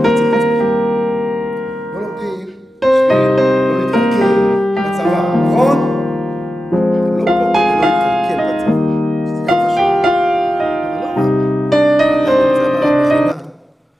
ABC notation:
X:1
M:4/4
L:1/8
Q:1/4=108
K:Eb
V:1 name="Grand piano"
[B,B] [B,B] [G,G]3 z3 | z2 [Cc] e [Cc]2 [B,B] [G,G]- | [G,G] [G,G] [F,F]3 z3 | z2 [Ff] [Aa] [Ff]2 [Ee]2 |
z2 [Ff] [Gg] [Ff]2 [Ee]2 | z2 [Dd] [Ee] [Cc]2 [Dd] [Ee] |]
V:2 name="Grand piano" clef=bass
[E,G,B,]2 z6 | z3 [C,G,E] z4 | z3 [E,G,B,]3 z2 | [F,A,C] z6 [E,G,B,]- |
[E,G,B,]6- [E,G,B,] z | [C,G,E] z6 z |]